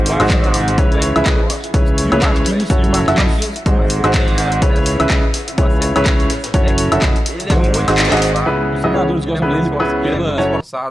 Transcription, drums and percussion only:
0.06 closed hi-hat medium
0.06 open hi-hat loud
0.20 closed hi-hat medium
0.20 high woodblock medium
0.30 kick loud
0.30 snare loud
0.30 clap loud
0.30 closed hi-hat medium
0.44 closed hi-hat soft
0.54 closed hi-hat medium
0.54 open hi-hat loud
0.68 closed hi-hat soft
0.78 kick loud
0.78 closed hi-hat medium
0.92 closed hi-hat soft
1.02 closed hi-hat medium
1.02 open hi-hat loud
1.16 closed hi-hat medium
1.16 high woodblock medium
1.26 kick loud
1.26 snare loud
1.26 clap loud
1.26 closed hi-hat medium
1.50 snare medium
1.50 closed hi-hat medium
1.50 open hi-hat loud
1.64 closed hi-hat soft
1.74 kick loud
1.74 closed hi-hat medium
1.98 closed hi-hat medium
1.98 open hi-hat loud
2.12 closed hi-hat medium
2.12 high woodblock medium
2.22 kick loud
2.22 snare loud
2.22 clap loud
2.22 closed hi-hat medium
2.36 closed hi-hat soft
2.46 snare soft
2.46 closed hi-hat medium
2.46 open hi-hat loud
2.60 snare medium
2.60 closed hi-hat soft
2.70 kick loud
2.70 closed hi-hat medium
2.84 closed hi-hat soft
2.94 closed hi-hat medium
2.94 open hi-hat loud
3.08 closed hi-hat soft
3.08 closed hi-hat medium
3.08 high woodblock medium
3.18 kick loud
3.18 snare loud
3.18 clap loud
3.18 closed hi-hat medium
3.32 closed hi-hat soft
3.42 closed hi-hat medium
3.42 open hi-hat loud
3.56 closed hi-hat soft
3.66 kick loud
3.66 closed hi-hat medium
3.90 closed hi-hat medium
3.90 open hi-hat loud
4.04 closed hi-hat medium
4.04 high woodblock medium
4.14 kick loud
4.14 snare loud
4.14 clap loud
4.14 closed hi-hat medium
4.28 closed hi-hat soft
4.38 closed hi-hat medium
4.38 open hi-hat loud
4.52 closed hi-hat medium
4.62 kick loud
4.62 closed hi-hat medium
4.76 closed hi-hat soft
4.86 closed hi-hat medium
4.86 open hi-hat loud
5.00 closed hi-hat medium
5.00 high woodblock medium
5.10 kick loud
5.10 snare loud
5.10 clap loud
5.10 closed hi-hat medium
5.34 snare medium
5.34 closed hi-hat medium
5.34 open hi-hat loud
5.48 closed hi-hat medium
5.58 kick loud
5.58 closed hi-hat medium
5.82 closed hi-hat medium
5.82 open hi-hat medium
5.96 closed hi-hat medium
5.96 high woodblock medium
6.06 kick loud
6.06 snare loud
6.06 clap loud
6.06 closed hi-hat medium
6.20 closed hi-hat soft
6.30 snare soft
6.30 closed hi-hat medium
6.30 open hi-hat loud
6.44 snare medium
6.44 closed hi-hat medium
6.54 kick loud
6.54 closed hi-hat medium
6.68 closed hi-hat soft
6.78 closed hi-hat medium
6.78 open hi-hat loud
6.92 closed hi-hat medium
6.92 closed hi-hat soft
6.92 high woodblock medium
7.02 kick loud
7.02 snare loud
7.02 clap loud
7.02 closed hi-hat medium
7.16 closed hi-hat soft
7.26 closed hi-hat medium
7.26 open hi-hat loud
7.40 closed hi-hat medium
7.50 kick loud
7.50 snare loud
7.50 closed hi-hat medium
7.64 closed hi-hat soft
7.74 snare soft
7.74 closed hi-hat medium
7.74 open hi-hat loud
7.88 snare loud
7.88 closed hi-hat medium
7.88 high woodblock medium
7.98 snare medium
7.98 clap loud
7.98 closed hi-hat medium
8.05 snare medium
8.05 closed hi-hat medium
8.12 snare medium
8.12 closed hi-hat soft
8.12 closed hi-hat medium
8.17 snare medium
8.17 closed hi-hat medium
8.22 snare loud
8.22 closed hi-hat medium
8.22 open hi-hat loud
8.36 closed hi-hat medium
8.84 high woodblock medium
9.80 high woodblock medium

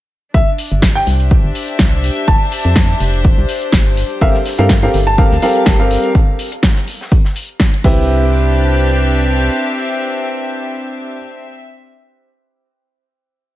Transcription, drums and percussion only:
0.34 kick loud
0.34 closed hi-hat soft
0.58 open hi-hat loud
0.71 closed hi-hat medium
0.82 kick loud
0.82 snare loud
0.82 closed hi-hat soft
1.07 open hi-hat medium
1.20 closed hi-hat medium
1.31 kick loud
1.31 closed hi-hat soft
1.55 open hi-hat medium
1.68 closed hi-hat medium
1.79 kick loud
1.79 snare loud
1.79 closed hi-hat medium
2.04 open hi-hat medium
2.17 closed hi-hat medium
2.28 kick loud
2.28 closed hi-hat soft
2.52 open hi-hat loud
2.65 closed hi-hat medium
2.76 kick loud
2.76 snare loud
2.76 closed hi-hat soft
3.00 open hi-hat medium
3.13 closed hi-hat medium
3.24 kick loud
3.24 closed hi-hat soft
3.49 open hi-hat loud
3.62 closed hi-hat medium
3.72 kick loud
3.72 snare loud
3.72 closed hi-hat soft
3.97 open hi-hat medium
4.10 closed hi-hat medium
4.21 kick loud
4.21 closed hi-hat soft
4.21 tambourine medium
4.34 snare soft
4.46 snare medium
4.46 open hi-hat loud
4.46 tambourine medium
4.58 closed hi-hat medium
4.69 kick loud
4.69 snare loud
4.69 closed hi-hat soft
4.69 tambourine medium
4.82 closed hi-hat soft
4.93 open hi-hat medium
4.93 tambourine medium
5.07 closed hi-hat medium
5.18 kick loud
5.18 closed hi-hat soft
5.18 tambourine medium
5.31 snare soft
5.42 open hi-hat loud
5.42 tambourine medium
5.55 closed hi-hat medium
5.66 kick loud
5.66 snare loud
5.66 closed hi-hat soft
5.66 tambourine medium
5.91 open hi-hat loud
5.91 tambourine medium
6.04 closed hi-hat medium
6.15 kick loud
6.15 closed hi-hat soft
6.15 tambourine medium
6.39 open hi-hat loud
6.39 tambourine medium
6.52 closed hi-hat soft
6.52 closed hi-hat medium
6.63 kick loud
6.63 snare loud
6.63 closed hi-hat soft
6.63 tambourine medium
6.76 snare medium
6.88 open hi-hat medium
6.88 tambourine medium
7.00 snare medium
7.00 closed hi-hat medium
7.12 kick loud
7.12 closed hi-hat soft
7.12 tambourine medium
7.25 snare soft
7.36 open hi-hat loud
7.36 tambourine medium
7.49 closed hi-hat medium
7.60 kick loud
7.60 snare loud
7.60 closed hi-hat soft
7.60 tambourine medium
7.73 closed hi-hat soft
7.84 kick loud
7.84 crash medium

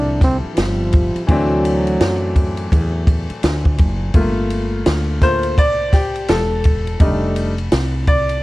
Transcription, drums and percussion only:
0.21 kick medium
0.21 snare soft
0.21 ride medium
0.57 snare loud
0.57 hi-hat pedal soft
0.57 ride medium
0.93 kick medium
0.93 ride medium
1.16 ride soft
1.28 kick loud
1.28 ride medium
1.65 ride medium
1.87 ride soft
2.01 snare loud
2.01 hi-hat pedal medium
2.01 ride medium
2.36 kick medium
2.36 ride medium
2.57 ride soft
2.72 kick medium
2.72 ride medium
3.07 kick medium
3.07 ride medium
3.30 ride soft
3.43 snare loud
3.43 hi-hat pedal medium
3.43 ride medium
3.65 kick medium
3.78 kick medium
3.78 ride medium
4.14 kick loud
4.14 ride medium
4.50 ride medium
4.86 snare loud
4.86 hi-hat pedal medium
4.86 ride medium
5.22 kick medium
5.22 snare soft
5.22 ride medium
5.43 ride soft
5.58 kick medium
5.58 ride medium
5.93 kick medium
5.93 snare soft
5.93 ride medium
6.16 ride soft
6.28 snare loud
6.28 hi-hat pedal medium
6.28 ride medium
6.64 kick medium
6.64 ride medium
6.87 ride soft
7.00 kick loud
7.00 ride medium
7.36 ride medium
7.58 ride soft
7.72 snare loud
7.72 hi-hat pedal medium
7.72 ride medium
8.07 kick medium
8.07 ride medium
8.29 ride soft

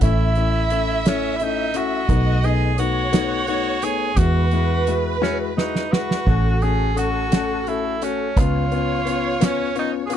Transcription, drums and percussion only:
0.01 kick loud
0.01 closed hi-hat medium
0.35 closed hi-hat soft
0.70 closed hi-hat medium
1.05 snare loud
1.05 closed hi-hat medium
1.40 closed hi-hat medium
1.74 closed hi-hat medium
2.09 kick loud
2.09 closed hi-hat medium
2.44 closed hi-hat soft
2.78 closed hi-hat medium
3.13 snare loud
3.13 closed hi-hat loud
3.47 closed hi-hat medium
3.82 closed hi-hat medium
4.17 kick loud
4.17 closed hi-hat medium
4.51 closed hi-hat soft
4.87 closed hi-hat medium
5.23 snare medium
5.58 snare medium
5.75 snare medium
5.93 snare loud
6.11 snare medium
6.27 kick loud
6.27 splash medium
6.62 closed hi-hat soft
6.97 closed hi-hat medium
7.32 snare loud
7.32 closed hi-hat medium
7.67 closed hi-hat medium
8.02 closed hi-hat medium
8.37 kick loud
8.37 closed hi-hat medium
8.72 closed hi-hat soft
9.07 closed hi-hat medium
9.41 snare loud
9.41 closed hi-hat loud
9.76 closed hi-hat medium
10.10 closed hi-hat medium

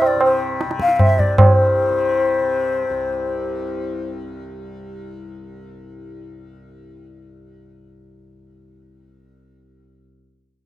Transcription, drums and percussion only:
0.02 tabla na medium
0.21 tabla na medium
0.61 tabla te medium
0.71 tabla te medium
0.79 tabla ke medium
0.89 tabla te medium
0.99 tabla na medium
0.99 tabla ge medium
1.19 tabla ge medium
1.38 tabla na loud
1.38 tabla ge loud

